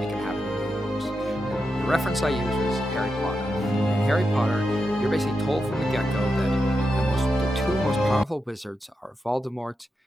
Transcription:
Already playing: G#1 G#2 D#3 G#3 C4 D4 G#4 C5 F5
0.11 C4 D#4 G#4 A#4 C5 D#5
0.36 C5
0.47 A#3 C5
0.58 G#4
0.81 C4 G#4 D#5
1.05 D#3
1.18 F4
1.29 G#3
1.35 C3
1.39 G3
1.43 C4
1.52 C2 C3 C4 G4 A4 C5 E5
1.75 G2
1.88 A4
1.98 G3
2.22 C4 E4 C5
2.46 C5
2.57 A5
2.69 G4
2.92 C4 D4 C5 G5
3.16 G2
3.27 C4
3.39 G3
3.45 G#2
3.49 G#3
3.54 C4
3.61 G#1 G#2 C4 G#4 C5 F5
3.86 D#3
3.99 A#4
4.09 G#3
4.32 C4 D#4 C5 D#5
4.56 C5
4.68 D3
4.79 G#4
5.03 C4 C5
5.26 D#3
5.37 D#5
5.49 G#3
5.55 C3
5.60 G3
5.64 C4
5.71 C2 C3 C4 G4 A4 C5 E5
5.96 G2
6.07 G4
6.19 G3
6.43 C4 B4
6.66 C5
6.78 D4 C5 A5
6.90 G4
7.13 C4 E4 A4 C5 D5 G5
7.37 G2
7.61 G3
7.67 G#2
7.71 G#3
7.76 C4
7.84 G#1 G#2 C4 G#4 C5 D#5 G#5
8.08 D#3
8.20 C4 A#4

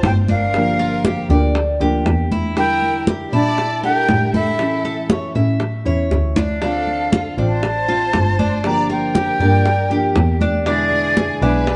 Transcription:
Already playing: F4
0.03 G1 D3 A3 C4 C5 G5, high bongo, low bongo, high conga
0.28 D4 A#4 F5, high conga
0.54 D3 F3 A#3 D4 G4, high bongo, high conga
0.79 F4, high bongo, high conga
1.05 G4, high bongo, high conga
1.30 D2 F3 A#3 D4 G4 D5, high bongo, high conga
1.55 muted nylon-string guitar stroke, high bongo, high conga
1.80 D2 F3 A#3 D4 G4, high bongo, high conga
2.06 E2 A#3 D4 G4, high bongo, low bongo, high conga
2.32 E4, high conga
2.56 D3 G3 D4 E4 A#4 G5, high bongo, high conga
2.82 high conga
3.07 G4, high bongo, high conga
3.32 A#2 G3 D4 E4 D5 A5, high conga
3.58 muted nylon-string guitar stroke, high bongo, high conga
3.83 G3 D4 E4 G4 A#4 G5, high conga
4.08 A2 D3 G3 D4 E4, high bongo, low bongo, high conga
4.34 E4 A4 E5, high conga
4.59 E3 A3 C#4 E4, high bongo, high conga
4.84 A4, high bongo, high conga
5.10 C#5, high bongo, high conga
5.35 A2 A3 C#4 E4 E5, high bongo, high conga
5.60 muted nylon-string guitar stroke, high bongo, high conga
5.85 E2 A3 C#4 E4 C#5, high bongo, high conga
6.11 D2 E3 A3 C#4 E4, high bongo, high conga
6.36 D4, low bongo, high conga
6.62 D3 A3 C4 D4 F4 A4 F5, high bongo, high conga
6.87 high conga
7.12 F4, high bongo, high conga
7.38 A1 A3 C4 D4 F4, high conga
7.47 C5 A5
7.63 muted nylon-string guitar stroke, high bongo, high conga
7.88 A3 C4 F4, high conga
8.13 G1 D3 A3 C4 F4, high bongo, low bongo, high conga
8.39 D4, high conga
8.64 D3 F3 A#3 D4 G4 D5 A#5, high bongo, high conga
8.89 F4 A#4 G5, high bongo, high conga
9.15 G4, high bongo, high conga
9.40 G2 F3 A#3 D4 G4 D5, high bongo, high conga
9.65 muted nylon-string guitar stroke, high bongo, high conga
9.90 F3 A#3 D4 G4, high bongo, high conga
10.16 E2 A#3 D4 G4, high bongo, low bongo, high conga
10.41 D4, high conga
10.66 B2 D3 G#3 B3 D4 E4 G#4 D5, high bongo, high conga
10.92 high conga
11.17 G#4, high bongo, high conga
11.42 B1 D3 G#3 B3 D4 E4 B4 G#5, high conga
11.67 muted nylon-string guitar stroke, high bongo, high conga

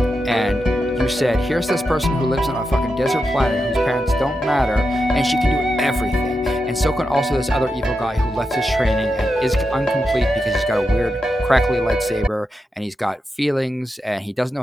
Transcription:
Already playing: B2 B3 D4 F#4 B4 D5
0.00 B4 F#5
0.13 D5 F#5
0.30 B4 D5 F#5, bombo rim
0.48 D5 F#5, bombo low
0.65 B3 D4 F#4 B4 D5 F#5, bombo low
0.82 D5 F#5
0.99 B4 D5 F#5, bombo rim, bombo low
1.17 D5 F#5
1.33 B4 D5 F#5, bombo low
1.51 D5 F#5
1.68 B4 D5 F#5, bombo rim
1.85 D5 F#5, bombo low
2.03 E3 E4 G4 E5 G5 B5, bombo low
2.20 E4 E5 B5
2.37 E4 G4 E5 G5 B5, bombo rim, bombo low
2.55 E4 E5 B5
2.72 B3 E4 G4 E5 G5 B5, bombo low
2.88 E4 E5 B5
3.06 E4 G4 E5 F#5 G5 B5, bombo rim
3.22 E4 E5 B5, bombo low
3.40 B3 E4 G4 D5 E5 G5 B5, bombo low
3.57 E4 E5 B5
3.74 E4 G4 B4 E5 G5 B5, bombo low
3.91 E4 E5 B5
4.08 E4 D5 E5 G5 B5, bombo low
4.26 E4 E5 B5
4.42 E4 G4 E5 G5 B5, bombo rim
4.59 E4 E5 F#5 B5, bombo low
4.76 B2 B4 D5 F#5, bombo low
4.94 D5 F#5
5.10 B4 D5 F#5, bombo rim, bombo low
5.27 D5 F#5
5.44 B3 D4 F#4 B4 D5 F#5, bombo low
5.61 D5 F#5
5.78 B4 D5 F#5, bombo rim
5.96 D5 F#5, bombo low
6.12 B3 D4 F#4 B4 D5 F#5, bombo low
6.29 D5 F#5
6.46 B4 D5 F#5, bombo rim, bombo low
6.64 D5 F#5
6.80 B4 D5 F#5, bombo low
6.99 D5 F#5
7.14 B4 D5 F#5, bombo rim
7.31 D5 F#5, bombo low
7.49 E4 A4 C#5 E5 A5, bombo low
7.67 E4 A4 A5
7.83 E4 A4 C#5 E5 A5, bombo rim, bombo low
8.01 E4 A4 A5
8.17 E4 A4 E5 A5, bombo low
8.35 E4 A4 A5
8.51 E4 A4 C#5 E5 F#5 A5, bombo rim
8.68 E4 A4 E5 A5, bombo low
8.85 E4 A4 C#5 E5 A5, bombo low
9.02 E4 A4 A5
9.19 E4 A4 B4 C#5 E5 A5, bombo rim, bombo low
9.36 E4 A4 A5
9.52 E4 A4 C#5 E5 A5, bombo low
9.70 E4 A4 A5
9.87 E4 A4 C#5 E5 A5, bombo rim
10.02 E4 A4 E5 A5, bombo low
10.20 B4 D5 F#5, bombo low
10.38 D5 F#5
10.53 B4 D5 F#5, bombo rim, bombo low
10.70 B4 D5 F#5
10.87 B4 D5 F#5, bombo low
11.05 D5 F#5
11.23 B4 D5 F#5, bombo rim
11.39 D5 F#5, bombo low
11.56 B4 D5 F#5, bombo low
11.74 D5 F#5
11.90 B4 D5 F#5, bombo rim, bombo low
12.07 D5 F#5
12.23 B4 D5, bombo low

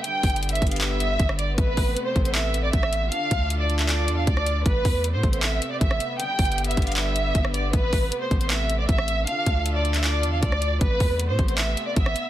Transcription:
0.04 D3 G3 B3 G5, closed hi-hat
0.23 G1, kick, closed hi-hat, open hi-hat
0.30 closed hi-hat
0.36 closed hi-hat
0.43 closed hi-hat
0.49 E5, closed hi-hat
0.55 closed hi-hat
0.62 G1, kick, closed hi-hat
0.67 closed hi-hat
0.71 F5, closed hi-hat
0.76 closed hi-hat
0.81 E5, clap, closed hi-hat
1.00 closed hi-hat
1.20 G1, kick, closed hi-hat
1.29 cross-stick
1.39 D5, closed hi-hat
1.58 A1 C3 A3 B3 B4, kick, closed hi-hat
1.77 A1, kick, open hi-hat
1.97 closed hi-hat
2.06 C5
2.16 A1, kick, closed hi-hat
2.25 C5, closed hi-hat
2.35 E5, clap, closed hi-hat
2.54 closed hi-hat
2.64 D5
2.73 A1 E5, kick, closed hi-hat
2.83 cross-stick
2.93 closed hi-hat
3.12 D3 D4 F4 A4 F5, closed hi-hat
3.31 D2, kick, closed hi-hat
3.50 closed hi-hat
3.60 D5
3.70 closed hi-hat
3.79 E5, clap, closed hi-hat
3.89 D5, clap, closed hi-hat
4.08 E2, closed hi-hat
4.18 F5
4.27 D2 D5, kick, closed hi-hat
4.37 cross-stick
4.46 closed hi-hat
4.66 A1 C3 A3 B3 B4, kick, closed hi-hat
4.85 E2, kick, open hi-hat
5.04 closed hi-hat
5.14 A2 C5
5.23 A1, kick, closed hi-hat
5.33 C5, closed hi-hat
5.43 E5, clap, closed hi-hat
5.62 closed hi-hat
5.71 D5
5.81 A1 E5, kick, closed hi-hat
5.91 cross-stick
6.00 closed hi-hat
6.20 D3 G3 G5, closed hi-hat
6.39 G1, kick, closed hi-hat, open hi-hat
6.45 closed hi-hat
6.52 closed hi-hat
6.58 closed hi-hat
6.64 E5, closed hi-hat
6.71 closed hi-hat
6.77 G1, kick, closed hi-hat
6.82 closed hi-hat
6.87 F5, closed hi-hat
6.92 closed hi-hat
6.96 E5, clap, closed hi-hat
7.16 closed hi-hat
7.35 G1, kick, closed hi-hat
7.45 cross-stick
7.54 D5, closed hi-hat
7.73 A1 C3 A3 B4, kick, closed hi-hat
7.93 A1, kick, open hi-hat
8.12 closed hi-hat
8.22 C5
8.31 A1, kick, closed hi-hat
8.41 C5, closed hi-hat
8.50 E5, clap, closed hi-hat
8.70 closed hi-hat
8.79 D5
8.89 A1 E5, kick, closed hi-hat
8.98 cross-stick
9.08 closed hi-hat
9.27 D3 D4 F4 A4 F5, closed hi-hat
9.46 D2, kick, closed hi-hat
9.66 closed hi-hat
9.75 D5
9.85 closed hi-hat
9.94 E5, clap, closed hi-hat
10.04 D5, clap, closed hi-hat
10.23 E2, closed hi-hat
10.33 F5
10.43 D2 D5, kick, closed hi-hat
10.52 cross-stick
10.62 closed hi-hat
10.81 A1 C3 A3 B3 B4, kick, closed hi-hat
11.00 E2, kick, open hi-hat
11.20 closed hi-hat
11.29 A2 C5
11.39 A1, kick, closed hi-hat
11.48 C5, closed hi-hat
11.58 E5, clap, closed hi-hat
11.77 closed hi-hat
11.87 D5
11.96 A1 E5, kick, closed hi-hat
12.06 cross-stick
12.16 closed hi-hat

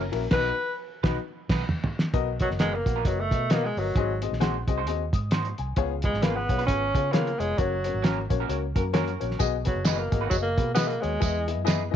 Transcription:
Already playing: A#4
0.12 A#1 A#3 C#4 E4 F#4 A#4, open hi-hat, ride
0.31 B1 B2 B3 D#4 F#4 B4, kick, snare, crash
1.03 B1 B3 D#4 F#4 B4, kick, snare
1.49 B1 B3 D#4 F#4 B4, kick, snare, crash
1.69 mid tom
1.84 floor tom
1.99 snare
2.14 B1 B2 B3 F#4 A#4 D#5, kick, closed hi-hat
2.40 F#3 B3 F#4 A#4 D#5, kick, closed hi-hat
2.50 F#1, snare
2.59 F#3 G#3 B3 D#4 F#4 A#4 F#5, snare, closed hi-hat
2.75 A#3
2.86 A#1 B3 F#4 A#4 F#5, kick, closed hi-hat
2.96 F#3 B3 D#4 A#4
3.05 F#1 F#3 B3 F#4 A#4 D#5, kick, closed hi-hat
3.20 A3
3.31 B2 B3 F#4 A#4 D#5, kick, closed hi-hat
3.50 F#3 A#3 B3 D#4 F#4 A#4 D#5, snare, closed hi-hat
3.65 G#3
3.77 G1 F#3 B3 F#4 A#4 D#5, open hi-hat
3.95 G#1 G#2 C4 F#4 G#4 D#5, kick, closed hi-hat
4.22 C4 F#4 G#4 D#5, closed hi-hat
4.31 A#1, snare
4.40 G#3 C4 D#4 F#4 G#4 C5 F#5, snare, closed hi-hat
4.68 C2 C4 F#4 G#4 D#5, kick, closed hi-hat
4.78 G#3 D#4 F#4 C5
4.87 D#2 C4 F#4 G#4 D#5, closed hi-hat
5.13 G#2 D#6, kick, closed hi-hat
5.31 G#3 D#4 F#4 C5 C6, snare, closed hi-hat
5.45 closed hi-hat
5.58 C2 G#5, closed hi-hat
5.76 C#2 C#3 B3 F4 G#4 C#5, kick, closed hi-hat
6.02 G#3 B3 F4 G#4 B4, kick, closed hi-hat
6.14 G#1, snare
6.22 G#3 A#3 B3 C#4 F4 G#4 B4, snare, closed hi-hat
6.36 B3
6.49 B1 B3 F4 G#4 C#5, kick, closed hi-hat
6.58 G#3 C#4 F4 B4, closed hi-hat
6.67 G#1 B3 C#4 F4 G#4 C#5, kick, closed hi-hat
6.95 C#3 B3 F4 G#4 C#5, kick, closed hi-hat
7.13 G#3 A#3 B3 C#4 F4 G#4 B4 C#5, snare, closed hi-hat
7.27 closed hi-hat
7.39 F1 G#3 B3 F4 G#4 C#5, closed hi-hat
7.58 F#1 F#3 A#3 C#4 F#4 C#5, kick, closed hi-hat
7.84 A#3 C#4 F#4 C#5, closed hi-hat
7.94 G#1
8.02 A#3 C#4 F#4 A#4, snare, closed hi-hat
8.30 A#1 A#3 C#4 F#4 C#5, kick, closed hi-hat
8.40 A#3 C#4 F#4 A#4
8.48 C#2 A#3 C#4 F#4 A#4 C#5, closed hi-hat
8.75 F#2 A#3 C#4 F#4 A#4, kick, closed hi-hat
8.93 A#3 C#4 F#4 A#4 C#5, snare, closed hi-hat
9.07 closed hi-hat
9.20 A#1 A#3 C#4 F#4 C#5, closed hi-hat
9.31 snare
9.39 B1 B2 B3 F#4 G#4 D#5, kick, closed hi-hat, tambourine
9.65 F#3 B3 F#4 G#4 B4, kick, closed hi-hat
9.75 F#1
9.84 G#3 B3 D#4 F#4 G#4 B4 D#5, snare, closed hi-hat, tambourine
9.98 A#3
10.11 G#1 B3 F#4 G#4 D#5, kick, closed hi-hat
10.21 G#3 D#4 F#4 B4
10.30 F#1 F#3 B3 F#4 G#4 D#5, kick, closed hi-hat, tambourine
10.42 A#3
10.57 B2 B3 F#4 G#4 B4, kick, closed hi-hat
10.75 G#3 B3 D#4 F#4 G#4 B4 D#5, snare, closed hi-hat, tambourine
10.88 A#3, closed hi-hat
11.01 D#2 G#3 B3 F#4 G#4 C#5, closed hi-hat
11.20 E2 E3 B3 E4 G#4 D#5, kick, closed hi-hat, tambourine
11.47 B3 E4 G#4 D#5, closed hi-hat
11.58 F#2
11.64 B3 D#4 E4 G#4 B4 D#5, snare, closed hi-hat, tambourine
11.90 B3 E4 G#4 D#5

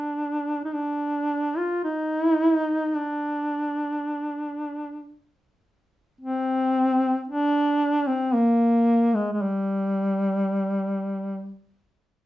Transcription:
Already playing: D4
0.65 D#4
0.73 D4
1.57 F4
1.84 D#4
2.96 D4
6.21 C4
7.28 D4
8.07 C4
8.34 A#3
9.15 G#3
9.32 G#3
9.42 G3

